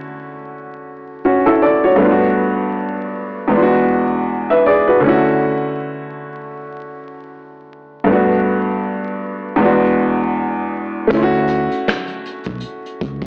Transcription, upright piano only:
Already playing: D3 A3 C#4 E4 F#4
1.25 C#4 F#4
1.46 E4 A4
1.62 A4 D5
1.84 F#4 C#5
1.96 G2 A3
2.00 B3 D4 F4
2.11 F#4
3.48 E2 G#3 B3
3.54 D4 F4
3.62 F#4
4.50 B4 E5
4.66 G#4 D5
4.88 F#4 B4
5.00 D3 A3
5.04 C#4 E4
5.08 F#4
8.04 G2 A3
8.09 B3 D4 F#4
9.56 E2 G#3
9.60 B3 D4
9.65 F#4
11.07 A3 C#4
11.13 E4 F4
11.23 F#4

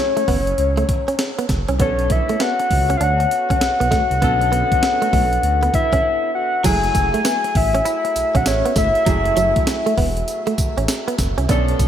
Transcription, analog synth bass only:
0.28 F#1
0.58 C#2
1.49 F#1
1.69 C2
1.80 B1
2.71 C#2
3.01 D2
3.62 B1
3.81 B1
4.11 C2
4.22 B1
5.13 B1
5.43 D2
6.64 F#1
6.95 F#1
7.55 A1
8.16 B1
8.35 B1
8.46 A1
8.76 G1
9.07 F#1
9.37 F#1
9.98 E1
10.58 A1
10.78 A1
11.19 F#1
11.38 C2
11.49 B1
11.80 B1

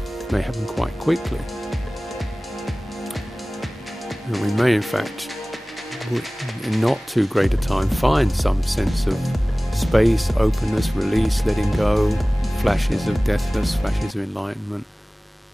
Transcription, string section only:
Already playing: G#3 C4 F4 C5
3.63 A#4
7.44 G#3 C4 F4 C5

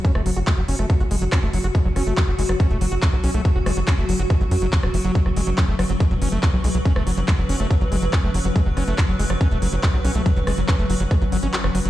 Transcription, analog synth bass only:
0.15 F#1
0.26 F#1
0.36 F#1
0.58 F#1
0.68 F#1
0.79 F#1
1.00 G#1
1.11 F#1
1.22 F#1
1.43 F#1
1.53 F#1
1.64 F#1
1.85 F#1
1.96 F#1
2.07 F#1
2.28 F#1
2.39 F#1
2.49 F#1
2.70 E1
2.81 F#1
2.92 F#1
3.13 B1
3.24 B1
3.34 B1
3.56 F#1
3.66 F#1
3.77 F#1
3.98 F#1
4.09 F#1
4.19 F#1
4.41 G#1
4.51 F#2
4.62 F#1
4.83 E1
4.94 F#1
5.05 F#1
5.26 F#1
5.36 F#1
5.47 F#1
5.68 F#1
5.79 F#1
5.90 F#1
6.11 E1
6.22 F#1
6.32 F#1
6.53 B1
6.64 B1
6.75 B1
6.96 F#1
7.07 F#1
7.17 F#1
7.39 F#1
7.49 F#1
7.60 F#1
7.81 G#1
7.92 F#1
8.02 F#1
8.24 F#1
8.34 F#1
8.45 F#1
8.66 F#1
8.77 F#1
8.88 F#1
9.09 F#1
9.19 F#1
9.30 F#1
9.51 E1
9.62 F#1
9.73 F#1
9.94 B1
10.05 B1
10.15 B1
10.36 F#1
10.47 F#1
10.58 F#1
10.79 F#1
10.90 F#1
11.00 F#1
11.22 G#1
11.32 G#1
11.43 G#1
11.64 F#1
11.75 F#1
11.85 F#1

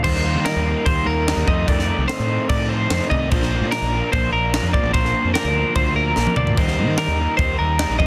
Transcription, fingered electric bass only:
0.05 D#2
0.35 D#3
0.56 D#2
0.86 D#2
1.07 D#2
1.37 D#2
1.48 F2
1.98 C2
2.19 A2
2.50 A2
2.90 F2
3.12 C2
3.32 A#1
3.61 A#2
3.82 A#1
4.13 A#1
4.32 A#1
4.62 F2
4.83 A1
4.94 A#1
5.24 F2
5.44 D2
5.76 D2
6.17 A#1
6.37 D2
6.57 D#2
6.87 D#3
7.08 D#2
7.39 D#2
7.60 D#2
7.90 A#1
8.00 F2

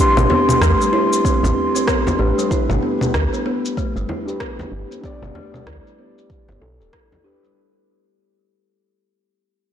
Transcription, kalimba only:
0.17 C4
0.30 B3
0.62 A3
0.81 G3
0.93 E4
1.25 C4
1.75 C4
1.88 B3
2.19 A3
2.38 G3
2.51 E4
2.83 B3
3.33 B3
3.46 B3
3.77 A3
3.96 G3
4.09 E4
4.40 B3
4.91 B3
5.04 B3
5.35 A3
5.54 G3
5.67 E4
5.99 B3
6.49 B3
6.62 A4
6.80 A4
6.93 E4
7.24 G4
7.43 G3

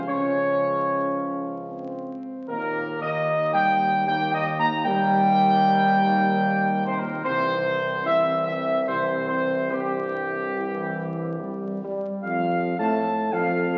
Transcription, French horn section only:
0.07 F3 C#4
1.68 C4
2.48 D#3 A#3
4.07 D#3 A#3
4.85 D#3 A#3
7.24 E3 C4
8.05 E3 C4
8.89 E3 C4
9.71 E3 C4
10.55 E3
11.39 G3
11.82 G3
13.06 A4

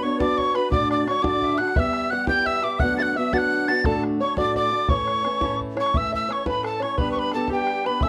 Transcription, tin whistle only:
0.03 C#6
0.21 D6
0.38 C#6
0.56 B5
0.71 D6
0.91 D6
1.07 C#6
1.22 D6
1.58 F#6
1.75 F#6
1.79 E6
2.10 F#6
2.29 G6
2.46 E6
2.64 D6
2.79 F#6
2.98 A6
3.02 F#6
3.17 E6
3.33 A6
3.38 F#6
3.68 A6
3.86 A5
4.21 C#6
4.38 D6
4.56 D6
4.89 C#6
5.80 C#6
5.97 E6
6.15 E6
6.33 C#6
6.48 B5
6.66 A5
6.83 C#6
6.98 B5
7.12 C#6
7.19 B5
7.34 A5
7.53 G5
7.86 B5
8.03 E6

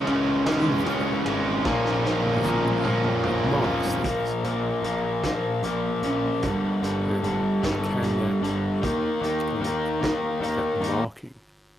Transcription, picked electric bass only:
0.08 C#2
0.47 C#2
0.86 C#2
1.26 G#1
1.65 A#1
2.45 A#1
2.85 A#1
3.24 A#1
3.64 F1
4.04 A#1
4.43 A#1
4.82 A#1
5.63 A#1
6.03 A#1
6.44 G1
6.82 G1
7.23 G1
7.63 G1
8.01 G1
8.41 G1
8.84 D#2
9.21 D#2
9.61 D#2
10.40 D#2
10.81 D#2

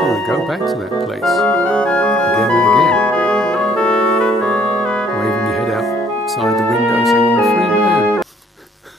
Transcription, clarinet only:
Already playing: F#4
0.28 F#4
0.59 F#4
0.90 F#4
1.22 F4
1.38 G#4
1.55 F4
1.70 G#4
1.86 F4
2.01 G#4
2.17 F4
2.33 G#4
2.49 F4
2.65 G#4
2.80 F4
2.97 G#4
3.12 F4
3.28 G#4
3.43 F4
3.59 G#4
3.76 F#4
4.41 G#4
5.08 F#4
5.74 F4
6.08 G#4
6.40 A4
6.73 A#4
7.37 G#4
7.69 G#4
8.19 F4

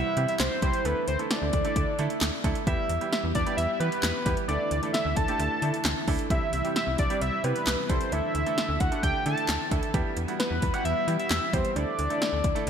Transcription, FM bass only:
0.17 C3
0.40 C2
0.62 C2
0.85 D2
1.08 D2
1.42 D2
1.53 D2
1.76 D2
1.99 D3
2.22 D2
2.44 D2
2.67 E2
2.89 E2
3.24 E2
3.35 E2
3.58 E2
3.80 E3
4.03 E2
4.26 E2
4.49 D2
4.71 D2
5.05 D2
5.17 D2
5.39 D2
5.62 D3
5.85 D2
6.08 D2
6.30 C2
6.53 C2
6.87 C2
6.99 C2
7.21 C2
7.44 C3
7.67 C2
7.90 C2
8.12 D2
8.35 D2
8.69 D2
8.81 D2
9.03 D2
9.26 D3
9.49 D2
9.71 D2
9.94 E2
10.17 E2
10.51 E2
10.62 E2
10.85 E2
11.08 E3
11.30 E2
11.53 E2
11.76 D2
11.99 D2
12.33 D2
12.44 D2

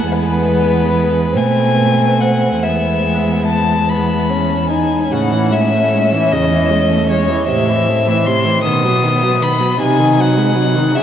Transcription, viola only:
0.10 G#3
1.36 A3
2.63 G#3
5.12 C#3
5.32 E3
5.52 G#3
5.73 A3
5.93 G#3
6.12 E3
6.32 C#3
6.51 E3
6.70 G#3
6.90 A3
7.11 G#3
7.29 E3
7.49 C3
7.69 E3
7.88 A3
8.07 E3
8.27 C3
8.46 E3
8.64 D#3
8.84 F#3
9.03 D#3
9.23 F#3
9.41 D#3
9.61 F#3
9.80 C3
10.00 D#3
10.18 F#3
10.37 G#3
10.55 F#3
10.75 D#3
10.94 C#3

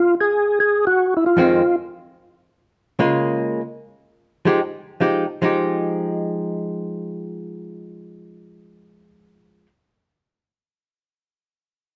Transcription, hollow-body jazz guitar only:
1.37 F2 D#3 G#3 C4
2.99 C#3 G#3 A#3 F4
4.45 F3 G#3 D#4 G4
5.00 F3 G#3 D#4 G4
5.42 F3 G#3 D#4 G4

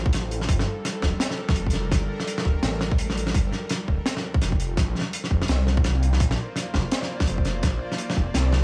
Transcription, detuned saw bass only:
Already playing: A1
0.49 G1
1.02 D1
1.56 F1
1.92 G1
2.45 D1
2.63 A1
3.34 G1
3.88 D1
4.42 F1
4.77 A#1
5.31 F1
5.49 C2
6.20 A#1
6.74 F1
7.27 F1
7.63 A#1
8.17 F1
8.34 C2

